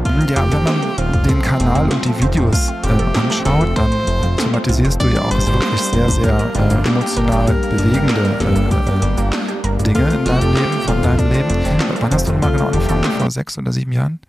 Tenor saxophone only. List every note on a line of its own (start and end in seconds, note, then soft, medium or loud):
0.05 0.34 F4 loud
0.36 1.00 G4 loud
0.98 1.31 F4 loud
1.29 2.22 C4 medium
2.53 2.85 F4 loud
2.84 3.45 G4 loud
3.45 3.74 A4 loud
3.76 4.65 C5 loud
5.00 5.29 D5 loud
5.31 6.25 C5 loud
6.24 6.54 A#4 loud
6.55 6.87 F4 medium
6.86 7.49 G4 loud
7.48 8.42 A#4 loud
8.40 8.71 A4 loud
8.71 9.60 G4 medium
9.95 10.28 F4 loud
10.26 10.89 G4 loud
10.88 11.20 F4 loud
11.19 12.11 D4 loud
12.43 12.75 F4 medium
12.73 13.27 G4 loud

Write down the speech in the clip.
Ja, wenn man den Kanal und die Videos ähm, anschaut, dann äh, thematisierst du ja auch wirklich sehr, sehr äh, emotional bewegende äh, ähm, Dinge in deinem Leben, von deinem Leben. Mhm. Wann hast du nochmal genau angefangen? Vor sechs oder sieben Jahren?